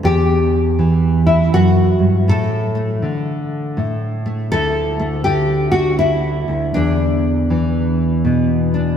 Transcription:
0.03 E2 G4
0.79 E3
1.26 E4
1.53 F#2 F#4
1.99 G2
2.28 A2 A4
2.75 A3
3.02 D3
3.77 A2
4.26 A3
4.52 D2 D3 A3 E4 A4
4.99 A3
5.24 D3 G4
5.71 F#4
5.99 E4
6.48 D2
6.74 E2 D4
7.50 E3
8.25 B2
8.74 D4

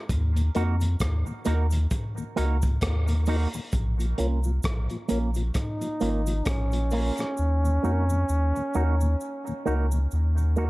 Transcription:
0.09 D#2, kick, closed hi-hat, cabasa
0.36 D#2 A#2, closed hi-hat, cabasa
0.55 F2 A#3 D#4 F#4 A#4, closed hi-hat, cabasa
0.80 D#2 A#2, closed hi-hat, cabasa
1.00 D#2, kick, cross-stick, closed hi-hat, cabasa
1.26 D#2 A#2, cabasa
1.45 D#2 A#3 D#4 F#4 A#4, closed hi-hat, cabasa
1.71 D#2 A#2, closed hi-hat, cabasa
1.91 kick, closed hi-hat, cabasa
2.18 D#2 A#2, cabasa
2.36 C#2 A#3 D#4 F#4 A#4, closed hi-hat, cabasa
2.62 D#2 A#2, kick, closed hi-hat, cabasa
2.81 D#2, kick, cross-stick, closed hi-hat, cabasa
3.08 D#2 A#2, closed hi-hat, cabasa
3.26 A#3 D#4 F#4 A#4, open hi-hat, cabasa
3.53 D#2 A#2, muted clean electric guitar stroke, cabasa
3.72 A#1, kick, closed hi-hat, cabasa
3.99 A#2 F3, closed hi-hat, cabasa
4.18 C2 A#3 C#4 F4 A#4, closed hi-hat, cabasa
4.44 A#2 F3, cabasa
4.63 A#1, kick, cross-stick, closed hi-hat, cabasa
4.90 A#2 F3, closed hi-hat, cabasa
5.08 A#1 A#3 C#4 F4 A#4, closed hi-hat, cabasa
5.34 A#2 F3, closed hi-hat, cabasa
5.54 D#4, kick, cross-stick, closed hi-hat, cabasa
5.81 A#2 F3, closed hi-hat, cabasa
6.00 G#1 A#3 C#4 F4 A#4, closed hi-hat, cabasa
6.26 A#2 F3, closed hi-hat, cabasa
6.45 A#1 C#4, kick, cross-stick, closed hi-hat, cabasa
6.72 A#2 F3, closed hi-hat, cabasa
6.91 A#3 C#4 F4 A#4, open hi-hat, cabasa
7.17 A#2 F3, cross-stick, closed hi-hat, cabasa
7.37 D#2, cabasa
7.64 D#2 A#2, cabasa
7.83 F2 A#3 D#4 F#4 A#4, cabasa
8.09 D#2 A#2, cabasa
8.29 D#2, cabasa
8.56 D#2 A#2, cabasa
8.74 D#2 A#3 D#4 F#4 A#4, cabasa
9.01 D#2 A#2, cabasa
9.21 cabasa
9.47 D#2 A#2, cabasa
9.65 C#2 A#3 D#4 F#4 A#4, cabasa
9.91 D#2 A#2, cabasa
10.11 D#2, cabasa
10.38 D#2 A#2, cabasa
10.56 A#3 D#4 F#4 A#4, cabasa

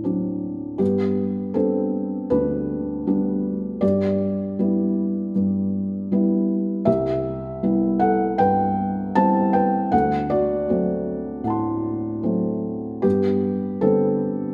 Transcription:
Already playing: A2 F#3 C4 D4 F#4 D5
0.04 F#3 C4 D4
0.78 G2 B3 G4
1.54 G3 B3 C4 D4 A4
2.30 D2 D4 B4
3.07 G3 B3 D4
3.81 G2 G4 D5
4.59 G3 B3 E4
5.36 G2
6.12 G3 B3 E4
6.85 C2 G4 E5
7.63 G3 B3 E4
7.99 A4 F#5
8.38 G2 B4 G5
9.15 G3 B3 C4 E4 A5
9.53 B4 G5
9.92 D2 A4 F#5
10.30 F#4 D5
10.69 F#3 A3 C4
11.44 A2 F#5 A5
11.50 C6
12.23 F#3 A3 C4
13.02 G2 B3 G4
13.81 D3 G3 B3 C4 A4

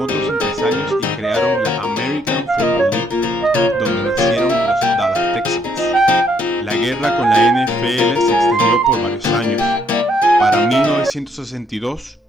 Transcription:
Already playing: G#4
0.08 G#2 D#3 G3 C4 D#4 G4 G#4
0.29 A#4
0.40 G#2 D#3 G3 C4 D#4 G#4
0.58 G3 C4 D#4 G#4 A4
0.71 G#2 D#3 G3 C4 D#4 G#4 A#4
0.91 G4
1.02 G#2 D#3 G3 C4 D#4 G#4
1.23 D#5
1.34 D#3 A#3 C#4 F#4 A#4 C#5
1.54 C5
1.65 D#3 A#3 C#4 F#4 A#4
1.83 C#4 F#4 A#4
1.96 G#2 D#3 F#3 C4 D#4 G#4
2.27 G#2 D#3 F#3 C4 D#4 G#4
2.48 F5
2.58 C#3 F3 A#3 F4 A#4
2.62 D#5
2.79 C#5
2.92 C#3 F3 A#3 F4 A#4
3.10 A#3 F4 A#4
3.22 C#3 F3 A#3 F4 A#4
3.43 D#5
3.54 C#3 F3 A#3 F4 A#4 C#5
3.72 C5
3.85 G2 C#3 F3 A#3 F4 G4 A#4
4.05 C5
4.17 G2 C#3 F3 A#3 F4 G4 C#5
4.36 F3 A#3 F4 G4 D#5
4.49 C3 G3 A#3 E4 G4 E5
4.68 F5
4.81 C3 G3 A#3 E4 G4 G5
5.02 E5
5.15 F3 C4 D#4 G#4 F5
5.45 F3 C4 D#4 G#4
5.64 C4 D#4 G#4
5.77 F3 C4 D#4 G#4 D#5
5.94 G5
6.08 F3 C4 D#4 G#4
6.28 F5
6.39 F3 C4 D#4 G#4
6.70 F3 C4 D#4 G#4
6.92 C4 D#4 G#4
7.03 F3 C4 D#4 G#4 F5
7.23 G#5
7.34 F3 C4 D#4 G#4
7.54 G5
7.67 A#2 F3 G#3 C#4 F4 A#4
7.98 A#2 F3 G#3 C#4 F4 A#4
8.15 G#3 C#4 F4 A#4
8.27 A#2 F3 G#3 C#4 F4 A#4
8.32 G#5
8.51 C6
8.59 A#2 F3 G#3 C#4 F4 A#4
8.84 A#5
8.92 G2 D3 F3 A#3 D4 G4
9.24 G2 D3 F3 A#3 D4 G4
9.42 F3 A#3 D4 G4
9.58 C3 G3 A#3 E4 G4 G5
9.78 A#4
9.89 C3 G3 A#3 E4 G4 D5
10.09 G5
10.22 F3 C4 D#4 G#4 G#5
10.40 F#5
10.52 F3 C4 D#4 G#4 F5
10.71 C4 D#4 G#4 E5
10.84 F3 C4 D#4 G#4 D#5
11.05 C#5

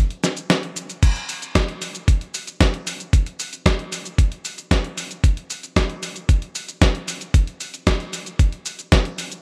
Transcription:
0.10 closed hi-hat
0.24 snare, closed hi-hat, cabasa
0.37 closed hi-hat, cabasa
0.50 snare, closed hi-hat, cabasa
0.63 closed hi-hat
0.76 closed hi-hat, cabasa
0.90 closed hi-hat, cabasa
1.03 kick, closed hi-hat, crash, cabasa
1.16 closed hi-hat
1.29 open hi-hat, cabasa
1.42 closed hi-hat, cabasa
1.55 kick, snare, closed hi-hat, cabasa
1.68 closed hi-hat
1.82 open hi-hat, cabasa
1.95 closed hi-hat, cabasa
2.08 kick, closed hi-hat, cabasa
2.21 closed hi-hat
2.34 open hi-hat, cabasa
2.47 closed hi-hat, cabasa
2.60 kick, snare, closed hi-hat, cabasa
2.74 closed hi-hat
2.87 open hi-hat, cabasa
3.00 closed hi-hat, cabasa
3.13 kick, closed hi-hat, cabasa
3.26 closed hi-hat
3.40 open hi-hat, cabasa
3.53 closed hi-hat, cabasa
3.66 kick, snare, closed hi-hat, cabasa
3.79 closed hi-hat
3.92 open hi-hat, cabasa
4.05 closed hi-hat, cabasa
4.18 kick, closed hi-hat, cabasa
4.32 closed hi-hat
4.45 open hi-hat, cabasa
4.58 closed hi-hat, cabasa
4.71 kick, snare, closed hi-hat, cabasa
4.84 closed hi-hat
4.98 open hi-hat, cabasa
5.11 closed hi-hat, cabasa
5.24 kick, closed hi-hat, cabasa
5.37 closed hi-hat
5.50 open hi-hat, cabasa
5.63 closed hi-hat, cabasa
5.76 kick, snare, closed hi-hat, cabasa
5.90 closed hi-hat
6.03 open hi-hat, cabasa
6.16 closed hi-hat, cabasa
6.29 kick, closed hi-hat, cabasa
6.42 closed hi-hat
6.55 open hi-hat, cabasa
6.69 closed hi-hat, cabasa
6.82 kick, snare, closed hi-hat, cabasa
6.95 closed hi-hat
7.08 open hi-hat, cabasa
7.21 closed hi-hat, cabasa
7.34 kick, closed hi-hat, cabasa
7.47 closed hi-hat
7.60 open hi-hat, cabasa
7.74 closed hi-hat, cabasa
7.87 kick, snare, closed hi-hat, cabasa
8.00 closed hi-hat
8.13 open hi-hat, cabasa
8.26 closed hi-hat, cabasa
8.39 kick, closed hi-hat, cabasa
8.52 closed hi-hat
8.66 open hi-hat, cabasa
8.79 closed hi-hat, cabasa
8.92 kick, snare, closed hi-hat, cabasa
9.05 closed hi-hat
9.18 open hi-hat, cabasa
9.32 closed hi-hat, cabasa

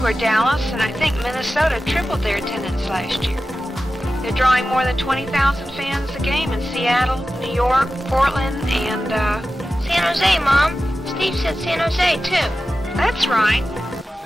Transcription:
Already playing: G3
0.00 G3 B3 C4 E4 A4
0.13 high conga, shaker
0.24 G3 C4 E4 B4 C5, shaker
0.41 cross-stick, high conga, shaker
0.52 kick, low conga, shaker
0.68 high conga, shaker
0.79 cross-stick, low conga, shaker
0.95 cross-stick, high conga, shaker
1.06 kick, shaker
1.22 shaker
1.33 high conga, shaker
1.49 shaker
1.60 kick, high conga, shaker
1.76 cross-stick, shaker
1.86 G3 C4 D4 F4 A4, kick, high conga, low conga, shaker
2.03 shaker
2.14 kick, low conga, shaker
2.30 high conga, shaker
2.40 G3 C4 D4 F4 A4, shaker
2.57 cross-stick, high conga, shaker
2.68 kick, low conga, shaker
2.84 high conga, shaker
2.95 low conga, shaker
3.11 cross-stick, high conga, shaker
3.22 kick, shaker
3.38 cross-stick, shaker
3.49 cross-stick, high conga, shaker
3.65 shaker
3.76 kick, clap, high conga, shaker
3.92 shaker
4.02 G3 C4 D4 F4 B4, kick, high conga, low conga, shaker
4.19 shaker
4.29 F3 G3 C4 E4 F4 A4 E5, kick, low conga, shaker
4.46 high conga, shaker
4.57 G3 C4 E4 F4 A4, shaker
4.73 cross-stick, high conga, shaker
4.84 kick, low conga, shaker
5.00 high conga, shaker
5.11 cross-stick, low conga, shaker
5.27 cross-stick, high conga, shaker
5.38 kick, shaker
5.54 shaker
5.66 high conga, shaker
5.81 shaker
5.93 kick, clap, high conga, shaker
6.08 cross-stick, shaker
6.19 G3 C4 E4 F4 B4, kick, high conga, low conga, shaker
6.35 shaker
6.46 F3 C4 D4 E4 A4 C5, kick, low conga, shaker
6.62 high conga, shaker
6.73 E3 C4 D4 E4 A4, shaker
6.79 F3
6.89 cross-stick, high conga, shaker
7.01 kick, low conga, shaker
7.16 high conga, shaker
7.28 cross-stick, low conga, shaker
7.43 cross-stick, high conga, shaker
7.54 kick, shaker
7.70 cross-stick, shaker
7.82 cross-stick, high conga, shaker
7.97 shaker
8.09 kick, high conga, shaker
8.24 shaker
8.35 F3 C4 D4 E4 A4, kick, high conga, low conga, shaker
8.52 shaker
8.62 C3 G3 B3 C4 E4 A4, kick, low conga, shaker
8.78 high conga, shaker
8.89 G3 B3 C4 E4 B4, shaker
9.06 cross-stick, high conga, shaker
9.17 kick, low conga, shaker
9.32 high conga, shaker
9.44 cross-stick, low conga, shaker
9.60 cross-stick, high conga, shaker
9.71 kick, shaker
9.87 shaker
9.98 high conga, shaker
10.14 shaker
10.25 kick, clap, high conga, shaker
10.41 cross-stick, shaker
10.51 G3 C4 D4 F4 A4, kick, high conga, low conga, shaker
10.68 shaker
10.79 kick, low conga, shaker
10.94 high conga, shaker
11.05 G3 C4 D4 F4 A4, shaker
11.22 cross-stick, high conga, shaker
11.33 kick, low conga, shaker
11.49 high conga, shaker
11.60 low conga, shaker
11.76 cross-stick, high conga, shaker
11.87 kick, shaker
12.03 cross-stick, shaker
12.14 cross-stick, high conga, shaker
12.30 shaker
12.41 E4 C5, kick, clap, high conga, shaker
12.57 F4 D5, shaker
12.68 G4 E5, kick, high conga, low conga, shaker
12.84 A4 F5, shaker
12.94 F3 G3 C4 E4 F4 A4 E5, kick, low conga, shaker
13.10 high conga, shaker
13.21 G3 C4 E4 F4 G4, shaker
13.38 cross-stick, high conga, shaker
13.49 kick, low conga, shaker
13.65 high conga, shaker
13.76 cross-stick, low conga, shaker
13.92 cross-stick, high conga, shaker

